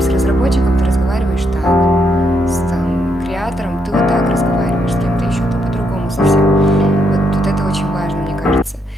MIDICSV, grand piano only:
0, 0, Header, 1, 2, 480
1, 0, Start_track
1, 0, Tempo, 500000
1, 8279, End_track
2, 0, Start_track
2, 0, Title_t, "Grand piano"
2, 0, Program_c, 0, 0
2, 0, Note_on_c, 0, 36, 63
2, 0, Note_on_c, 0, 48, 61
2, 0, Note_on_c, 0, 52, 52
2, 0, Note_on_c, 0, 55, 50
2, 0, Note_on_c, 0, 60, 52
2, 0, Note_on_c, 0, 67, 57
2, 1469, Note_off_c, 0, 52, 0
2, 1477, Note_off_c, 0, 55, 0
2, 1478, Note_off_c, 0, 48, 0
2, 1480, Note_off_c, 0, 36, 0
2, 1481, Note_off_c, 0, 60, 0
2, 1488, Note_off_c, 0, 67, 0
2, 1568, Note_on_c, 0, 53, 56
2, 1582, Note_off_c, 0, 53, 0
2, 1582, Note_on_c, 0, 55, 47
2, 1586, Note_on_c, 0, 41, 62
2, 1587, Note_on_c, 0, 53, 59
2, 1597, Note_on_c, 0, 60, 49
2, 1610, Note_on_c, 0, 67, 53
2, 3658, Note_off_c, 0, 55, 0
2, 3660, Note_off_c, 0, 41, 0
2, 3661, Note_off_c, 0, 53, 0
2, 3666, Note_off_c, 0, 60, 0
2, 3672, Note_off_c, 0, 67, 0
2, 3764, Note_on_c, 0, 49, 56
2, 3778, Note_on_c, 0, 58, 49
2, 3780, Note_on_c, 0, 34, 68
2, 3783, Note_on_c, 0, 46, 61
2, 3789, Note_on_c, 0, 60, 53
2, 3801, Note_on_c, 0, 65, 65
2, 5827, Note_off_c, 0, 49, 0
2, 5834, Note_off_c, 0, 58, 0
2, 5835, Note_off_c, 0, 34, 0
2, 5837, Note_off_c, 0, 46, 0
2, 5839, Note_off_c, 0, 60, 0
2, 5845, Note_off_c, 0, 65, 0
2, 5926, Note_on_c, 0, 49, 59
2, 5938, Note_on_c, 0, 55, 49
2, 5942, Note_on_c, 0, 31, 67
2, 5946, Note_on_c, 0, 43, 68
2, 5954, Note_on_c, 0, 58, 46
2, 5963, Note_on_c, 0, 67, 62
2, 7995, Note_off_c, 0, 49, 0
2, 8001, Note_off_c, 0, 55, 0
2, 8003, Note_off_c, 0, 31, 0
2, 8005, Note_off_c, 0, 43, 0
2, 8008, Note_off_c, 0, 58, 0
2, 8013, Note_off_c, 0, 67, 0
2, 8099, Note_on_c, 0, 52, 56
2, 8110, Note_on_c, 0, 55, 50
2, 8113, Note_on_c, 0, 48, 70
2, 8114, Note_on_c, 0, 36, 71
2, 8121, Note_on_c, 0, 60, 50
2, 8136, Note_on_c, 0, 67, 64
2, 8279, Note_off_c, 0, 36, 0
2, 8279, Note_off_c, 0, 48, 0
2, 8279, Note_off_c, 0, 52, 0
2, 8279, Note_off_c, 0, 55, 0
2, 8279, Note_off_c, 0, 60, 0
2, 8279, Note_off_c, 0, 67, 0
2, 8279, End_track
0, 0, End_of_file